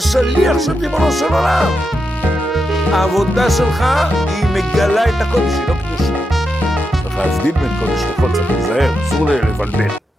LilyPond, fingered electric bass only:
\new Staff \with { instrumentName = "Fingered electric bass" } { \clef bass \time 4/4 \key ees \dorian \tempo 4 = 192 des,2 aes,,4 des,8 r8 | ees,2 bes,,4 ees,8 r8 | ees,2 bes,,4 des,8 ees,8 | ees,2 bes,,4 ees,8 r8 |
des,2 aes,,4 des,8 r8 | ees,2 bes,,4 ees,8 r8 | bes,,2 f,4 bes,,8 r8 | ees,2 bes,,4 aes,8 r8 | }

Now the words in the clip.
שליח של ריבונו של עולם. העבודה שלך היא מגלה את הקודש, היא לא קדושה. צריך להבדיל בין קודש לחול, צריך להיזהר, אסור לבלבל,